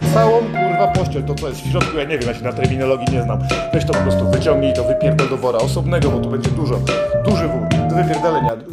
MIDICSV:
0, 0, Header, 1, 5, 480
1, 0, Start_track
1, 0, Tempo, 845070
1, 541, Time_signature, 4, 2, 24, 8
1, 4822, End_track
2, 0, Start_track
2, 0, Title_t, "Analog synth lead"
2, 0, Program_c, 0, 81
2, 74, Note_on_c, 0, 73, 104
2, 153, Note_off_c, 0, 73, 0
2, 314, Note_on_c, 0, 77, 96
2, 795, Note_on_c, 0, 81, 97
2, 804, Note_off_c, 0, 77, 0
2, 1034, Note_on_c, 0, 79, 83
2, 1043, Note_off_c, 0, 81, 0
2, 1234, Note_on_c, 0, 76, 74
2, 1242, Note_off_c, 0, 79, 0
2, 1278, Note_on_c, 0, 77, 98
2, 1287, Note_off_c, 0, 76, 0
2, 1990, Note_off_c, 0, 77, 0
2, 1999, Note_on_c, 0, 76, 95
2, 2214, Note_off_c, 0, 76, 0
2, 2238, Note_on_c, 0, 74, 86
2, 2483, Note_on_c, 0, 75, 79
2, 2491, Note_off_c, 0, 74, 0
2, 3192, Note_off_c, 0, 75, 0
2, 3917, Note_on_c, 0, 74, 84
2, 4133, Note_off_c, 0, 74, 0
2, 4152, Note_on_c, 0, 76, 86
2, 4389, Note_on_c, 0, 77, 82
2, 4397, Note_off_c, 0, 76, 0
2, 4631, Note_on_c, 0, 81, 97
2, 4640, Note_off_c, 0, 77, 0
2, 4822, Note_off_c, 0, 81, 0
2, 4822, End_track
3, 0, Start_track
3, 0, Title_t, "Upright piano"
3, 0, Program_c, 1, 0
3, 0, Control_c, 1, 64, 127
3, 0, Note_on_c, 1, 51, 88
3, 0, Note_on_c, 1, 58, 90
3, 0, Note_on_c, 1, 65, 88
3, 0, Note_on_c, 1, 67, 88
3, 0, Note_on_c, 1, 73, 91
3, 28, Note_off_c, 1, 73, 0
3, 28, Note_on_c, 1, 73, 89
3, 115, Note_off_c, 1, 51, 0
3, 120, Note_off_c, 1, 58, 0
3, 124, Note_off_c, 1, 65, 0
3, 130, Note_off_c, 1, 67, 0
3, 156, Note_off_c, 1, 73, 0
3, 532, Note_on_c, 1, 50, 50
3, 540, Note_on_c, 1, 60, 45
3, 548, Note_on_c, 1, 62, 50
3, 550, Control_c, 1, 64, 0
3, 558, Note_on_c, 1, 65, 44
3, 566, Note_on_c, 1, 74, 52
3, 639, Control_c, 1, 64, 127
3, 2434, Note_off_c, 1, 50, 0
3, 2438, Note_off_c, 1, 60, 0
3, 2442, Note_off_c, 1, 62, 0
3, 2447, Note_off_c, 1, 65, 0
3, 2451, Note_off_c, 1, 74, 0
3, 2459, Note_on_c, 1, 53, 53
3, 2466, Note_on_c, 1, 60, 43
3, 2468, Control_c, 1, 64, 0
3, 2477, Note_on_c, 1, 67, 44
3, 2484, Note_on_c, 1, 68, 49
3, 2493, Note_on_c, 1, 74, 48
3, 2521, Note_off_c, 1, 74, 0
3, 2529, Note_on_c, 1, 75, 60
3, 2580, Control_c, 1, 64, 127
3, 3401, Note_off_c, 1, 53, 0
3, 3405, Note_off_c, 1, 60, 0
3, 3410, Note_off_c, 1, 67, 0
3, 3414, Note_off_c, 1, 68, 0
3, 3414, Note_on_c, 1, 46, 62
3, 3424, Note_on_c, 1, 58, 56
3, 3430, Control_c, 1, 64, 0
3, 3432, Note_on_c, 1, 68, 56
3, 3437, Note_off_c, 1, 75, 0
3, 3442, Note_on_c, 1, 72, 64
3, 3449, Note_on_c, 1, 74, 74
3, 3538, Control_c, 1, 64, 127
3, 4359, Note_off_c, 1, 46, 0
3, 4363, Note_off_c, 1, 58, 0
3, 4368, Note_off_c, 1, 68, 0
3, 4372, Note_on_c, 1, 63, 55
3, 4373, Note_off_c, 1, 72, 0
3, 4376, Note_off_c, 1, 74, 0
3, 4379, Note_on_c, 1, 58, 50
3, 4385, Note_on_c, 1, 65, 44
3, 4390, Control_c, 1, 64, 0
3, 4392, Note_on_c, 1, 67, 46
3, 4398, Note_on_c, 1, 69, 49
3, 4407, Note_on_c, 1, 74, 65
3, 4501, Control_c, 1, 64, 127
3, 4822, Note_off_c, 1, 58, 0
3, 4822, Note_off_c, 1, 63, 0
3, 4822, Note_off_c, 1, 65, 0
3, 4822, Note_off_c, 1, 67, 0
3, 4822, Note_off_c, 1, 69, 0
3, 4822, Note_off_c, 1, 74, 0
3, 4822, End_track
4, 0, Start_track
4, 0, Title_t, "Fingered electric bass"
4, 0, Program_c, 2, 33
4, 0, Note_on_c, 2, 39, 82
4, 122, Note_off_c, 2, 39, 0
4, 548, Note_on_c, 2, 38, 85
4, 755, Note_off_c, 2, 38, 0
4, 935, Note_on_c, 2, 36, 74
4, 1016, Note_off_c, 2, 36, 0
4, 1275, Note_on_c, 2, 33, 65
4, 1479, Note_off_c, 2, 33, 0
4, 1751, Note_on_c, 2, 36, 69
4, 1957, Note_off_c, 2, 36, 0
4, 2128, Note_on_c, 2, 38, 63
4, 2235, Note_off_c, 2, 38, 0
4, 2235, Note_on_c, 2, 42, 78
4, 2467, Note_off_c, 2, 42, 0
4, 2467, Note_on_c, 2, 41, 81
4, 2675, Note_off_c, 2, 41, 0
4, 2851, Note_on_c, 2, 39, 70
4, 2933, Note_off_c, 2, 39, 0
4, 3191, Note_on_c, 2, 36, 72
4, 3425, Note_off_c, 2, 36, 0
4, 3425, Note_on_c, 2, 34, 69
4, 3634, Note_off_c, 2, 34, 0
4, 3671, Note_on_c, 2, 36, 83
4, 3877, Note_off_c, 2, 36, 0
4, 4053, Note_on_c, 2, 34, 68
4, 4142, Note_on_c, 2, 40, 63
4, 4151, Note_off_c, 2, 34, 0
4, 4387, Note_off_c, 2, 40, 0
4, 4387, Note_on_c, 2, 39, 90
4, 4594, Note_off_c, 2, 39, 0
4, 4775, Note_on_c, 2, 38, 62
4, 4822, Note_off_c, 2, 38, 0
4, 4822, End_track
5, 0, Start_track
5, 0, Title_t, "Drums"
5, 541, Note_on_c, 9, 36, 88
5, 541, Note_on_c, 9, 42, 59
5, 598, Note_off_c, 9, 36, 0
5, 598, Note_off_c, 9, 42, 0
5, 781, Note_on_c, 9, 42, 47
5, 838, Note_off_c, 9, 42, 0
5, 1028, Note_on_c, 9, 42, 62
5, 1029, Note_on_c, 9, 37, 85
5, 1084, Note_off_c, 9, 42, 0
5, 1086, Note_off_c, 9, 37, 0
5, 1259, Note_on_c, 9, 42, 51
5, 1316, Note_off_c, 9, 42, 0
5, 1501, Note_on_c, 9, 36, 80
5, 1506, Note_on_c, 9, 42, 57
5, 1558, Note_off_c, 9, 36, 0
5, 1563, Note_off_c, 9, 42, 0
5, 1742, Note_on_c, 9, 42, 52
5, 1746, Note_on_c, 9, 36, 75
5, 1799, Note_off_c, 9, 42, 0
5, 1803, Note_off_c, 9, 36, 0
5, 1985, Note_on_c, 9, 42, 58
5, 1994, Note_on_c, 9, 37, 82
5, 2042, Note_off_c, 9, 42, 0
5, 2050, Note_off_c, 9, 37, 0
5, 2121, Note_on_c, 9, 36, 60
5, 2178, Note_off_c, 9, 36, 0
5, 2232, Note_on_c, 9, 42, 57
5, 2289, Note_off_c, 9, 42, 0
5, 2461, Note_on_c, 9, 36, 82
5, 2461, Note_on_c, 9, 42, 64
5, 2518, Note_off_c, 9, 36, 0
5, 2518, Note_off_c, 9, 42, 0
5, 2700, Note_on_c, 9, 42, 45
5, 2757, Note_off_c, 9, 42, 0
5, 2947, Note_on_c, 9, 42, 69
5, 2948, Note_on_c, 9, 37, 101
5, 3004, Note_off_c, 9, 42, 0
5, 3005, Note_off_c, 9, 37, 0
5, 3178, Note_on_c, 9, 42, 56
5, 3234, Note_off_c, 9, 42, 0
5, 3420, Note_on_c, 9, 36, 80
5, 3422, Note_on_c, 9, 42, 64
5, 3477, Note_off_c, 9, 36, 0
5, 3479, Note_off_c, 9, 42, 0
5, 3659, Note_on_c, 9, 42, 55
5, 3665, Note_on_c, 9, 36, 75
5, 3716, Note_off_c, 9, 42, 0
5, 3722, Note_off_c, 9, 36, 0
5, 3903, Note_on_c, 9, 42, 58
5, 3912, Note_on_c, 9, 37, 79
5, 3960, Note_off_c, 9, 42, 0
5, 3968, Note_off_c, 9, 37, 0
5, 4136, Note_on_c, 9, 36, 73
5, 4150, Note_on_c, 9, 42, 55
5, 4192, Note_off_c, 9, 36, 0
5, 4207, Note_off_c, 9, 42, 0
5, 4381, Note_on_c, 9, 36, 91
5, 4382, Note_on_c, 9, 42, 65
5, 4438, Note_off_c, 9, 36, 0
5, 4439, Note_off_c, 9, 42, 0
5, 4621, Note_on_c, 9, 42, 51
5, 4678, Note_off_c, 9, 42, 0
5, 4822, End_track
0, 0, End_of_file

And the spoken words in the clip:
Całą kurwa pościel. To co jest w środku, ja nie wiem, ja się na terminologii nie znam. Weź to po prostu wyciągnij to wypierdol do wora osobnego, bo tu będzie dużo. Duży wór do wypierdolenia.